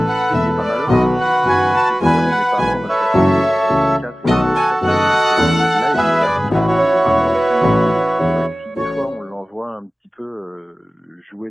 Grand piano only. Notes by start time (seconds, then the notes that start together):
0.33 E1 E2 E3 A3 B3 A4
0.89 B1 B2 D#3 F#3 B3 F#4
1.45 F#1 F#2 D#3 F#3 B3 F#4
2.02 E2 E3 G#3 B3 F#4
2.58 B1 B2 E3 G#3 B3 F#4
3.14 F#2 E3 F#3 A3 C#4 F#4
3.69 C#2 C#3 E3 A3 C#4 F#4
4.24 B1 B2 D#3 A3 B3 F#4
4.81 F#1 F#2 D#3 A3 B3 F#4
5.38 E2 E3 A3 C#4 A4
5.93 E2 E3 G#3 B3 F#4
6.28 F#1
6.36 G1
6.44 G#1
6.51 A1 A2 E3 A3 C#4 F#4
7.05 E1 E2 E3 A3 C#4 F#4
7.63 A1 A2 E3 A3 C#4 F#4
8.19 E2 E3 B3 D4 G#4
8.76 A1 C#4 F#4 A4